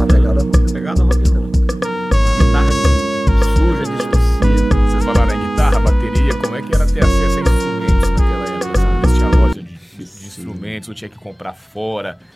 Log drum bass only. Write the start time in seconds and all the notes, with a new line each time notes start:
0.10 B1
0.54 A#1
0.96 B1
2.12 G#1
2.40 A#1
2.84 C#2
3.27 G#1
4.14 A#1
4.42 G#1
4.71 G#1
5.15 F#1
5.58 G#1
6.73 F1
7.02 F#1
7.46 A#1
7.89 F1
8.75 F#1
9.04 B1
9.33 B1